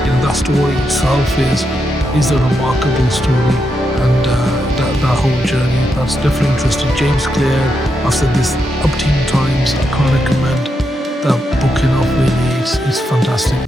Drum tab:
CC |----------------|----------------|----------------|----------------|
RD |----------------|----------------|----------------|----------------|
HH |o---o---o---o---|o---o---o---o---|o---o---o---o---|o---o---o---o---|
SD |----o-------o---|----o-------o---|--o-o-------o---|--o-o-------o---|
BD |o--o--o-o-o-----|o--o--o-o-o-----|o--o--o-o-o-----|o--o--o-o-o-----|

CC |----------------|x---------------|----------------|
RD |----------------|--x-x-x-x-x-x-x-|x-x-x-x-x-x-x-x-|
HH |o---o---o---o---|----------------|----------------|
SD |--o-o-------o---|----o-------o---|----o-------o---|
BD |o--o--o-o-o-----|o-------o-----o-|o-------o-----o-|